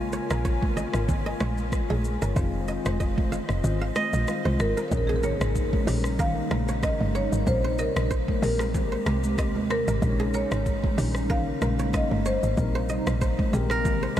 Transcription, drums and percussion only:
0.13 shaker
0.30 cross-stick, shaker
0.45 kick, shaker
0.62 kick, high conga
0.77 low conga, shaker
0.94 cross-stick, shaker
1.09 kick, low conga, shaker
1.40 cross-stick, high conga, shaker
1.58 high conga, shaker
1.72 kick, cross-stick, shaker
1.90 high conga
2.04 shaker
2.22 shaker
2.36 kick, shaker
2.68 shaker
2.86 cross-stick, high conga, shaker
3.00 kick, shaker
3.18 kick, high conga
3.32 low conga, shaker
3.49 cross-stick, shaker
3.64 low conga, shaker
3.96 cross-stick, high conga, shaker
4.13 high conga, shaker
4.28 cross-stick, shaker
4.46 high conga
4.60 cross-stick, shaker
4.77 shaker
4.92 kick, shaker
5.23 shaker
5.41 cross-stick, shaker
5.55 kick, shaker
5.73 kick, high conga
5.87 open hi-hat, low conga, shaker
6.04 cross-stick, shaker
6.19 kick, low conga, shaker
6.51 cross-stick, high conga, shaker
6.68 high conga, shaker
6.83 kick, cross-stick, shaker
7.01 high conga
7.15 shaker
7.33 shaker
7.47 kick, shaker
7.79 shaker
7.96 cross-stick, shaker
8.11 kick, shaker
8.28 kick, high conga
8.42 open hi-hat, low conga, shaker
8.59 cross-stick, shaker
8.74 kick, low conga, shaker
9.06 cross-stick, high conga, shaker
9.24 high conga, shaker
9.38 kick, cross-stick, shaker
9.56 high conga
9.70 cross-stick, shaker
9.88 shaker
10.02 kick, shaker
10.34 shaker
10.51 cross-stick, shaker
10.66 kick, shaker
10.84 kick, high conga
10.98 open hi-hat, low conga, shaker
11.15 cross-stick, shaker
11.30 kick, low conga, shaker
11.62 cross-stick, high conga, shaker
11.79 high conga, shaker
11.93 kick, cross-stick, shaker
12.11 high conga
12.26 shaker
12.43 shaker
12.57 kick, shaker
12.89 shaker
13.07 cross-stick, shaker
13.21 kick, shaker
13.39 kick, high conga
13.53 low conga, shaker
13.70 cross-stick, shaker
13.85 kick, low conga, shaker

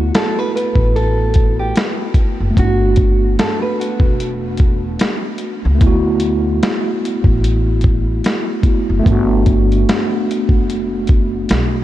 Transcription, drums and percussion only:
0.15 snare, closed hi-hat
0.57 closed hi-hat
0.75 kick
0.96 closed hi-hat
1.34 kick, closed hi-hat
1.76 snare, closed hi-hat
2.14 kick, closed hi-hat
2.57 kick, closed hi-hat
2.96 kick, closed hi-hat
3.39 snare, closed hi-hat
3.81 closed hi-hat
4.00 kick
4.20 closed hi-hat
4.58 kick, closed hi-hat
4.99 snare, closed hi-hat
5.38 closed hi-hat
5.81 kick, closed hi-hat
6.20 closed hi-hat
6.63 snare, closed hi-hat
7.05 closed hi-hat
7.24 kick
7.44 closed hi-hat
7.81 kick, closed hi-hat
8.24 snare, closed hi-hat
8.63 kick, closed hi-hat
9.06 kick, closed hi-hat
9.46 kick, closed hi-hat
9.72 closed hi-hat
9.89 snare, closed hi-hat
10.31 closed hi-hat
10.49 kick
10.70 closed hi-hat
11.07 kick, closed hi-hat
11.49 snare, closed hi-hat

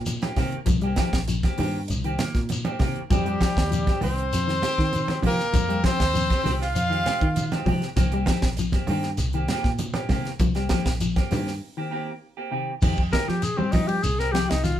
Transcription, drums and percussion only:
0.06 closed hi-hat, high conga, shekere
0.22 snare, closed hi-hat, high conga
0.36 kick, snare, open hi-hat, low conga, shekere
0.52 closed hi-hat
0.66 kick, closed hi-hat, high conga, low conga, shekere
0.81 closed hi-hat
0.96 kick, snare, closed hi-hat, high conga, shekere
1.13 kick, snare, closed hi-hat
1.28 closed hi-hat, high conga, shekere
1.43 kick, snare, closed hi-hat, high conga
1.58 open hi-hat, low conga, shekere
1.88 closed hi-hat, high conga, shekere
2.04 closed hi-hat
2.19 snare, closed hi-hat, low conga, shekere
2.35 kick, snare, closed hi-hat
2.49 closed hi-hat, high conga, shekere
2.65 closed hi-hat, high conga
2.79 kick, snare, open hi-hat, low conga, shekere
2.96 closed hi-hat
3.10 kick, closed hi-hat, high conga, low conga, shekere
3.26 closed hi-hat
3.41 kick, snare, closed hi-hat, high conga, shekere
3.57 kick, snare, closed hi-hat
3.72 closed hi-hat, shekere
3.87 kick, snare, closed hi-hat, high conga
4.01 open hi-hat, high conga, low conga, shekere
4.18 closed hi-hat
4.32 snare, closed hi-hat, high conga, shekere
4.49 snare, closed hi-hat
4.62 snare, closed hi-hat, low conga, shekere
4.78 kick, snare
4.93 closed hi-hat, high conga, shekere
5.08 snare, closed hi-hat, high conga
5.23 kick, open hi-hat, low conga, shekere
5.39 snare, closed hi-hat
5.54 kick, closed hi-hat, high conga, low conga, shekere
5.70 closed hi-hat
5.84 kick, snare, closed hi-hat, high conga, shekere
6.00 kick, snare, closed hi-hat
6.15 closed hi-hat, high conga, shekere
6.30 kick, snare, closed hi-hat, high conga
6.46 snare, open hi-hat, high conga, low conga, shekere
6.62 snare
6.76 closed hi-hat, high conga, shekere
6.93 closed hi-hat
7.05 snare, closed hi-hat, low conga, shekere
7.21 kick, closed hi-hat
7.36 closed hi-hat, high conga, shekere
7.52 snare, closed hi-hat, high conga
7.66 kick, open hi-hat, low conga, shekere
7.82 snare, closed hi-hat
7.97 kick, snare, closed hi-hat, high conga, low conga, shekere
8.12 closed hi-hat
8.26 kick, snare, closed hi-hat, high conga, shekere
8.42 kick, snare, closed hi-hat
8.57 closed hi-hat, high conga, shekere
8.72 kick, snare, closed hi-hat, high conga
8.87 open hi-hat, low conga, shekere
9.03 snare, closed hi-hat
9.17 snare, closed hi-hat, high conga, shekere
9.33 closed hi-hat
9.48 snare, closed hi-hat, low conga, shekere
9.64 kick, snare
9.79 closed hi-hat, high conga, shekere
9.94 snare, closed hi-hat, high conga
10.09 kick, snare, open hi-hat, low conga, shekere
10.25 snare, closed hi-hat
10.40 kick, closed hi-hat, high conga, low conga, shekere
10.55 snare, closed hi-hat
10.69 kick, snare, closed hi-hat, high conga, shekere
10.86 kick, snare, closed hi-hat
11.00 closed hi-hat, high conga, shekere
11.16 kick, snare, closed hi-hat, high conga
11.31 snare, open hi-hat, high conga, low conga, shekere
11.47 snare
12.82 kick, crash, high conga, low conga, shekere
12.98 kick
13.12 kick, snare, ride bell, high conga, shekere
13.29 snare
13.42 snare, ride bell, high conga, shekere
13.59 high conga
13.72 kick, snare, open hi-hat, high conga, low conga, shekere
13.89 ride bell
14.03 ride bell, high conga, shekere
14.19 snare
14.34 snare, ride bell, shekere
14.50 snare, ride bell
14.64 snare, ride bell, high conga, shekere

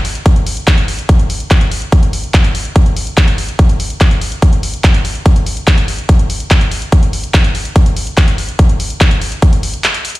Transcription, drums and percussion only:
0.05 open hi-hat
0.15 closed hi-hat
0.26 kick, closed hi-hat
0.36 closed hi-hat
0.46 open hi-hat
0.57 closed hi-hat
0.67 kick, clap, closed hi-hat
0.78 closed hi-hat
0.88 open hi-hat
0.99 closed hi-hat
1.09 kick, closed hi-hat
1.19 closed hi-hat
1.30 open hi-hat
1.40 closed hi-hat
1.51 kick, clap, closed hi-hat
1.61 closed hi-hat
1.71 open hi-hat
1.82 closed hi-hat
1.92 kick, closed hi-hat
2.03 closed hi-hat
2.13 open hi-hat
2.24 closed hi-hat
2.34 kick, clap, closed hi-hat
2.44 closed hi-hat
2.55 open hi-hat
2.65 closed hi-hat
2.76 kick, closed hi-hat
2.86 closed hi-hat
2.96 open hi-hat
3.07 closed hi-hat
3.17 kick, clap, closed hi-hat
3.28 closed hi-hat
3.38 open hi-hat
3.49 closed hi-hat
3.59 kick, closed hi-hat
3.69 closed hi-hat
3.80 open hi-hat
3.90 closed hi-hat
4.01 kick, clap, closed hi-hat
4.11 closed hi-hat
4.21 open hi-hat
4.32 closed hi-hat
4.42 kick, closed hi-hat
4.53 closed hi-hat
4.63 open hi-hat
4.74 closed hi-hat
4.84 kick, clap, closed hi-hat
4.94 closed hi-hat
5.05 open hi-hat
5.15 closed hi-hat
5.26 kick, closed hi-hat
5.36 closed hi-hat
5.46 open hi-hat
5.57 closed hi-hat
5.67 kick, clap, closed hi-hat
5.78 closed hi-hat
5.88 open hi-hat
5.99 closed hi-hat
6.09 kick, closed hi-hat
6.19 closed hi-hat
6.30 open hi-hat
6.40 closed hi-hat
6.51 kick, clap, closed hi-hat
6.61 closed hi-hat
6.71 open hi-hat
6.82 closed hi-hat
6.92 kick, closed hi-hat
7.03 closed hi-hat
7.13 open hi-hat
7.24 closed hi-hat
7.34 kick, clap, closed hi-hat
7.44 closed hi-hat
7.55 open hi-hat
7.65 closed hi-hat
7.76 kick, closed hi-hat
7.86 closed hi-hat
7.96 open hi-hat
8.07 closed hi-hat
8.17 kick, clap, closed hi-hat
8.28 closed hi-hat
8.38 open hi-hat
8.49 closed hi-hat
8.59 kick, closed hi-hat
8.69 closed hi-hat
8.80 open hi-hat
8.90 closed hi-hat
9.01 kick, clap, closed hi-hat
9.11 closed hi-hat
9.21 open hi-hat
9.32 closed hi-hat
9.42 kick, closed hi-hat
9.53 closed hi-hat
9.63 open hi-hat
9.74 closed hi-hat
9.84 clap, closed hi-hat
9.94 closed hi-hat
10.05 closed hi-hat, open hi-hat
10.10 closed hi-hat
10.15 closed hi-hat

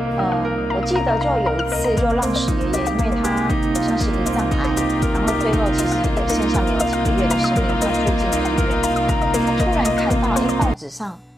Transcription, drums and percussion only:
1.97 kick, shaker
2.10 shaker
2.22 shaker
2.35 shaker
2.48 kick, shaker
2.61 shaker
2.73 shaker
2.86 shaker
2.99 kick, shaker
3.12 shaker
3.24 shaker
3.37 shaker
3.50 kick, shaker
3.63 shaker
3.75 shaker
3.88 shaker
4.00 kick, shaker
4.13 shaker
4.26 shaker
4.39 shaker
4.51 kick, shaker
4.64 shaker
4.77 shaker
4.90 shaker
5.02 kick, shaker
5.15 shaker
5.28 shaker
5.40 shaker
5.53 kick, shaker
5.66 shaker
5.79 shaker
5.91 shaker
6.04 kick, shaker
6.17 shaker
6.29 shaker
6.42 shaker
6.54 kick, shaker
6.67 shaker
6.80 shaker
6.93 shaker
7.05 kick, shaker
7.18 shaker
7.31 shaker
7.43 shaker
7.56 kick, shaker
7.69 shaker
7.81 shaker
7.94 shaker
8.07 kick, shaker
8.20 shaker
8.32 shaker
8.45 shaker
8.58 kick, shaker
8.71 shaker
8.84 shaker
8.96 shaker
9.09 kick, shaker
9.21 shaker
9.34 shaker
9.47 shaker
9.59 kick, shaker
9.73 shaker
9.85 shaker
9.98 shaker
10.10 kick, shaker
10.24 mid tom, shaker
10.36 shaker
10.49 shaker
10.61 kick, mid tom, shaker

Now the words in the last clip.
嗯，我记得就有一次，就浪矢爷爷，因为他好像是胰脏癌，然后最后其实也剩下没有几个月的生命，他住进了医院。他突然看到，哎，报纸上